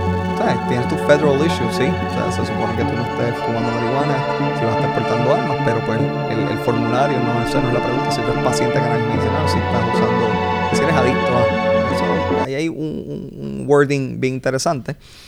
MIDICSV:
0, 0, Header, 1, 10, 480
1, 0, Start_track
1, 0, Key_signature, 3, "minor"
1, 0, Tempo, 789474
1, 1718, Time_signature, 4, 2, 24, 8
1, 7568, End_track
2, 0, Start_track
2, 0, Title_t, "Violin section"
2, 0, Program_c, 0, 48
2, 1720, Note_on_c, 0, 89, 31
2, 1722, Note_on_c, 0, 93, 32
2, 4815, Note_off_c, 0, 93, 0
2, 5294, Note_off_c, 0, 89, 0
2, 5564, Note_on_c, 0, 73, 43
2, 6045, Note_on_c, 0, 93, 43
2, 7568, Note_off_c, 0, 73, 0
2, 7568, Note_off_c, 0, 93, 0
2, 7568, End_track
3, 0, Start_track
3, 0, Title_t, "Violin section"
3, 0, Program_c, 1, 48
3, 0, Note_on_c, 1, 81, 53
3, 737, Note_off_c, 1, 81, 0
3, 751, Note_on_c, 1, 78, 43
3, 1469, Note_on_c, 1, 80, 42
3, 1474, Note_off_c, 1, 78, 0
3, 1710, Note_on_c, 1, 81, 44
3, 1713, Note_off_c, 1, 80, 0
3, 2184, Note_off_c, 1, 81, 0
3, 2191, Note_on_c, 1, 83, 52
3, 2674, Note_off_c, 1, 83, 0
3, 2674, Note_on_c, 1, 81, 57
3, 3635, Note_on_c, 1, 77, 59
3, 3636, Note_off_c, 1, 81, 0
3, 4577, Note_off_c, 1, 77, 0
3, 4587, Note_on_c, 1, 77, 56
3, 5062, Note_off_c, 1, 77, 0
3, 5064, Note_on_c, 1, 81, 62
3, 5550, Note_off_c, 1, 81, 0
3, 5553, Note_on_c, 1, 83, 74
3, 6496, Note_off_c, 1, 83, 0
3, 6511, Note_on_c, 1, 85, 70
3, 7220, Note_off_c, 1, 85, 0
3, 7236, Note_on_c, 1, 83, 63
3, 7477, Note_off_c, 1, 83, 0
3, 7477, Note_on_c, 1, 81, 84
3, 7568, Note_off_c, 1, 81, 0
3, 7568, End_track
4, 0, Start_track
4, 0, Title_t, "Violin section"
4, 0, Program_c, 2, 48
4, 0, Note_on_c, 2, 73, 40
4, 0, Note_on_c, 2, 81, 42
4, 1690, Note_off_c, 2, 73, 0
4, 1692, Note_off_c, 2, 81, 0
4, 1719, Note_on_c, 2, 77, 42
4, 1720, Note_on_c, 2, 81, 43
4, 3614, Note_off_c, 2, 77, 0
4, 3614, Note_off_c, 2, 81, 0
4, 3635, Note_on_c, 2, 81, 53
4, 3636, Note_on_c, 2, 77, 52
4, 5532, Note_off_c, 2, 77, 0
4, 5532, Note_off_c, 2, 81, 0
4, 5554, Note_on_c, 2, 78, 51
4, 5556, Note_on_c, 2, 81, 55
4, 7451, Note_off_c, 2, 78, 0
4, 7452, Note_off_c, 2, 81, 0
4, 7485, Note_on_c, 2, 81, 54
4, 7486, Note_on_c, 2, 78, 58
4, 7568, Note_off_c, 2, 78, 0
4, 7568, Note_off_c, 2, 81, 0
4, 7568, End_track
5, 0, Start_track
5, 0, Title_t, "Celesta"
5, 0, Program_c, 3, 8
5, 0, Control_c, 3, 64, 127
5, 0, Note_on_c, 3, 78, 35
5, 279, Note_on_c, 3, 89, 31
5, 975, Note_off_c, 3, 78, 0
5, 1694, Note_off_c, 3, 89, 0
5, 1729, Control_c, 3, 64, 0
5, 1833, Control_c, 3, 64, 127
5, 3636, Note_on_c, 3, 73, 39
5, 5052, Note_off_c, 3, 73, 0
5, 5568, Control_c, 3, 64, 0
5, 5671, Control_c, 3, 64, 127
5, 6041, Note_on_c, 3, 69, 53
5, 6520, Note_on_c, 3, 92, 54
5, 7455, Note_off_c, 3, 69, 0
5, 7568, Note_off_c, 3, 92, 0
5, 7568, End_track
6, 0, Start_track
6, 0, Title_t, "Synth texture"
6, 0, Program_c, 4, 99
6, 0, Note_on_c, 4, 66, 47
6, 0, Note_on_c, 4, 73, 45
6, 0, Note_on_c, 4, 78, 43
6, 1694, Note_off_c, 4, 78, 0
6, 1695, Note_off_c, 4, 66, 0
6, 1696, Note_off_c, 4, 73, 0
6, 1719, Note_on_c, 4, 74, 48
6, 1721, Note_on_c, 4, 69, 44
6, 1721, Note_on_c, 4, 77, 44
6, 3615, Note_off_c, 4, 69, 0
6, 3628, Note_off_c, 4, 77, 0
6, 3634, Note_on_c, 4, 62, 44
6, 3635, Note_on_c, 4, 69, 47
6, 3636, Note_on_c, 4, 77, 46
6, 3638, Note_off_c, 4, 74, 0
6, 5531, Note_off_c, 4, 62, 0
6, 5532, Note_off_c, 4, 69, 0
6, 5532, Note_off_c, 4, 77, 0
6, 5558, Note_on_c, 4, 73, 47
6, 5559, Note_on_c, 4, 69, 51
6, 5560, Note_on_c, 4, 78, 46
6, 7454, Note_off_c, 4, 69, 0
6, 7467, Note_off_c, 4, 78, 0
6, 7470, Note_off_c, 4, 73, 0
6, 7475, Note_on_c, 4, 69, 50
6, 7475, Note_on_c, 4, 78, 48
6, 7477, Note_on_c, 4, 73, 52
6, 7568, Note_off_c, 4, 69, 0
6, 7568, Note_off_c, 4, 73, 0
6, 7568, Note_off_c, 4, 78, 0
6, 7568, End_track
7, 0, Start_track
7, 0, Title_t, "Cello section"
7, 0, Program_c, 5, 48
7, 0, Note_on_c, 5, 69, 49
7, 737, Note_off_c, 5, 69, 0
7, 756, Note_on_c, 5, 66, 48
7, 1477, Note_off_c, 5, 66, 0
7, 1478, Note_on_c, 5, 68, 49
7, 1717, Note_off_c, 5, 68, 0
7, 1719, Note_on_c, 5, 69, 44
7, 2196, Note_on_c, 5, 71, 59
7, 2198, Note_off_c, 5, 69, 0
7, 2667, Note_off_c, 5, 71, 0
7, 2675, Note_on_c, 5, 69, 59
7, 3636, Note_off_c, 5, 69, 0
7, 3636, Note_on_c, 5, 65, 61
7, 4577, Note_off_c, 5, 65, 0
7, 4593, Note_on_c, 5, 65, 61
7, 5065, Note_off_c, 5, 65, 0
7, 5073, Note_on_c, 5, 69, 73
7, 5555, Note_off_c, 5, 69, 0
7, 5557, Note_on_c, 5, 71, 77
7, 6517, Note_off_c, 5, 71, 0
7, 6517, Note_on_c, 5, 73, 84
7, 7236, Note_on_c, 5, 71, 76
7, 7237, Note_off_c, 5, 73, 0
7, 7474, Note_on_c, 5, 69, 77
7, 7477, Note_off_c, 5, 71, 0
7, 7568, Note_off_c, 5, 69, 0
7, 7568, End_track
8, 0, Start_track
8, 0, Title_t, "Viola section"
8, 0, Program_c, 6, 48
8, 0, Note_on_c, 6, 57, 42
8, 0, Note_on_c, 6, 66, 39
8, 1693, Note_off_c, 6, 57, 0
8, 1693, Note_off_c, 6, 66, 0
8, 1716, Note_on_c, 6, 57, 44
8, 1716, Note_on_c, 6, 69, 44
8, 3612, Note_off_c, 6, 57, 0
8, 3612, Note_off_c, 6, 69, 0
8, 3635, Note_on_c, 6, 69, 52
8, 3636, Note_on_c, 6, 57, 51
8, 5532, Note_off_c, 6, 57, 0
8, 5532, Note_off_c, 6, 69, 0
8, 5550, Note_on_c, 6, 57, 61
8, 5552, Note_on_c, 6, 69, 58
8, 5665, Note_off_c, 6, 57, 0
8, 5666, Note_off_c, 6, 69, 0
8, 5675, Note_on_c, 6, 57, 38
8, 5675, Note_on_c, 6, 61, 37
8, 5724, Note_off_c, 6, 57, 0
8, 5724, Note_off_c, 6, 61, 0
8, 5796, Note_on_c, 6, 66, 41
8, 5798, Note_on_c, 6, 57, 41
8, 5845, Note_off_c, 6, 66, 0
8, 5846, Note_off_c, 6, 57, 0
8, 5913, Note_on_c, 6, 57, 40
8, 5914, Note_on_c, 6, 61, 46
8, 5961, Note_off_c, 6, 57, 0
8, 5963, Note_off_c, 6, 61, 0
8, 6033, Note_on_c, 6, 57, 59
8, 6033, Note_on_c, 6, 69, 60
8, 6147, Note_off_c, 6, 57, 0
8, 6147, Note_off_c, 6, 69, 0
8, 6153, Note_on_c, 6, 57, 40
8, 6155, Note_on_c, 6, 61, 38
8, 6201, Note_off_c, 6, 57, 0
8, 6203, Note_off_c, 6, 61, 0
8, 6274, Note_on_c, 6, 66, 46
8, 6276, Note_on_c, 6, 57, 48
8, 6323, Note_off_c, 6, 66, 0
8, 6324, Note_off_c, 6, 57, 0
8, 6393, Note_on_c, 6, 57, 50
8, 6393, Note_on_c, 6, 61, 47
8, 6442, Note_off_c, 6, 57, 0
8, 6442, Note_off_c, 6, 61, 0
8, 6512, Note_on_c, 6, 57, 62
8, 6512, Note_on_c, 6, 69, 59
8, 6626, Note_off_c, 6, 57, 0
8, 6626, Note_off_c, 6, 69, 0
8, 6634, Note_on_c, 6, 61, 44
8, 6635, Note_on_c, 6, 57, 51
8, 6682, Note_off_c, 6, 61, 0
8, 6683, Note_off_c, 6, 57, 0
8, 6753, Note_on_c, 6, 66, 48
8, 6755, Note_on_c, 6, 57, 45
8, 6802, Note_off_c, 6, 66, 0
8, 6803, Note_off_c, 6, 57, 0
8, 6875, Note_on_c, 6, 57, 51
8, 6875, Note_on_c, 6, 61, 51
8, 6923, Note_off_c, 6, 57, 0
8, 6923, Note_off_c, 6, 61, 0
8, 6994, Note_on_c, 6, 57, 68
8, 6994, Note_on_c, 6, 69, 59
8, 7107, Note_off_c, 6, 57, 0
8, 7107, Note_off_c, 6, 69, 0
8, 7114, Note_on_c, 6, 57, 53
8, 7114, Note_on_c, 6, 61, 50
8, 7162, Note_off_c, 6, 57, 0
8, 7162, Note_off_c, 6, 61, 0
8, 7232, Note_on_c, 6, 66, 45
8, 7233, Note_on_c, 6, 57, 46
8, 7281, Note_off_c, 6, 57, 0
8, 7281, Note_off_c, 6, 66, 0
8, 7354, Note_on_c, 6, 57, 56
8, 7354, Note_on_c, 6, 61, 50
8, 7402, Note_off_c, 6, 61, 0
8, 7403, Note_off_c, 6, 57, 0
8, 7472, Note_on_c, 6, 57, 65
8, 7474, Note_on_c, 6, 69, 68
8, 7568, Note_off_c, 6, 57, 0
8, 7568, Note_off_c, 6, 69, 0
8, 7568, End_track
9, 0, Start_track
9, 0, Title_t, "Analog synth bass"
9, 0, Program_c, 7, 38
9, 40, Note_on_c, 7, 54, 49
9, 183, Note_off_c, 7, 54, 0
9, 277, Note_on_c, 7, 54, 47
9, 421, Note_off_c, 7, 54, 0
9, 511, Note_on_c, 7, 42, 48
9, 657, Note_off_c, 7, 42, 0
9, 750, Note_on_c, 7, 42, 64
9, 896, Note_off_c, 7, 42, 0
9, 989, Note_on_c, 7, 42, 50
9, 1136, Note_off_c, 7, 42, 0
9, 1227, Note_on_c, 7, 42, 47
9, 1374, Note_off_c, 7, 42, 0
9, 1473, Note_on_c, 7, 42, 49
9, 1618, Note_off_c, 7, 42, 0
9, 1712, Note_on_c, 7, 50, 70
9, 1858, Note_off_c, 7, 50, 0
9, 1954, Note_on_c, 7, 62, 49
9, 2099, Note_off_c, 7, 62, 0
9, 2191, Note_on_c, 7, 62, 46
9, 2337, Note_off_c, 7, 62, 0
9, 2434, Note_on_c, 7, 50, 52
9, 2579, Note_off_c, 7, 50, 0
9, 2674, Note_on_c, 7, 50, 69
9, 2819, Note_off_c, 7, 50, 0
9, 2914, Note_on_c, 7, 50, 50
9, 3059, Note_off_c, 7, 50, 0
9, 3159, Note_on_c, 7, 50, 46
9, 3302, Note_off_c, 7, 50, 0
9, 3403, Note_on_c, 7, 50, 49
9, 3545, Note_off_c, 7, 50, 0
9, 3644, Note_on_c, 7, 50, 72
9, 3786, Note_off_c, 7, 50, 0
9, 3885, Note_on_c, 7, 62, 53
9, 4026, Note_off_c, 7, 62, 0
9, 4120, Note_on_c, 7, 62, 49
9, 4263, Note_off_c, 7, 62, 0
9, 4360, Note_on_c, 7, 50, 54
9, 4503, Note_off_c, 7, 50, 0
9, 4595, Note_on_c, 7, 50, 70
9, 4740, Note_off_c, 7, 50, 0
9, 4841, Note_on_c, 7, 50, 56
9, 4984, Note_off_c, 7, 50, 0
9, 5075, Note_on_c, 7, 50, 49
9, 5220, Note_off_c, 7, 50, 0
9, 5314, Note_on_c, 7, 50, 52
9, 5459, Note_off_c, 7, 50, 0
9, 5557, Note_on_c, 7, 42, 77
9, 5701, Note_off_c, 7, 42, 0
9, 5797, Note_on_c, 7, 54, 53
9, 5941, Note_off_c, 7, 54, 0
9, 6042, Note_on_c, 7, 54, 51
9, 6184, Note_off_c, 7, 54, 0
9, 6281, Note_on_c, 7, 42, 51
9, 6424, Note_off_c, 7, 42, 0
9, 6521, Note_on_c, 7, 42, 71
9, 6664, Note_off_c, 7, 42, 0
9, 6762, Note_on_c, 7, 42, 57
9, 6905, Note_off_c, 7, 42, 0
9, 6994, Note_on_c, 7, 42, 55
9, 7139, Note_off_c, 7, 42, 0
9, 7237, Note_on_c, 7, 42, 52
9, 7381, Note_off_c, 7, 42, 0
9, 7480, Note_on_c, 7, 42, 76
9, 7568, Note_off_c, 7, 42, 0
9, 7568, End_track
10, 0, Start_track
10, 0, Title_t, "Double bass section"
10, 0, Program_c, 8, 48
10, 0, Note_on_c, 8, 42, 36
10, 1694, Note_off_c, 8, 42, 0
10, 1719, Note_on_c, 8, 38, 40
10, 3614, Note_off_c, 8, 38, 0
10, 3641, Note_on_c, 8, 38, 48
10, 5535, Note_off_c, 8, 38, 0
10, 5557, Note_on_c, 8, 42, 61
10, 5605, Note_off_c, 8, 42, 0
10, 5673, Note_on_c, 8, 42, 44
10, 5722, Note_off_c, 8, 42, 0
10, 5799, Note_on_c, 8, 42, 45
10, 5846, Note_off_c, 8, 42, 0
10, 5918, Note_on_c, 8, 42, 47
10, 5966, Note_off_c, 8, 42, 0
10, 6041, Note_on_c, 8, 42, 63
10, 6088, Note_off_c, 8, 42, 0
10, 6156, Note_on_c, 8, 42, 49
10, 6205, Note_off_c, 8, 42, 0
10, 6281, Note_on_c, 8, 42, 44
10, 6328, Note_off_c, 8, 42, 0
10, 6401, Note_on_c, 8, 42, 42
10, 6448, Note_off_c, 8, 42, 0
10, 6520, Note_on_c, 8, 42, 60
10, 6568, Note_off_c, 8, 42, 0
10, 6638, Note_on_c, 8, 42, 47
10, 6686, Note_off_c, 8, 42, 0
10, 6758, Note_on_c, 8, 42, 44
10, 6806, Note_off_c, 8, 42, 0
10, 6877, Note_on_c, 8, 42, 48
10, 6925, Note_off_c, 8, 42, 0
10, 6997, Note_on_c, 8, 42, 64
10, 7045, Note_off_c, 8, 42, 0
10, 7116, Note_on_c, 8, 42, 50
10, 7164, Note_off_c, 8, 42, 0
10, 7236, Note_on_c, 8, 42, 45
10, 7284, Note_off_c, 8, 42, 0
10, 7355, Note_on_c, 8, 42, 47
10, 7404, Note_off_c, 8, 42, 0
10, 7478, Note_on_c, 8, 42, 63
10, 7526, Note_off_c, 8, 42, 0
10, 7568, End_track
0, 0, End_of_file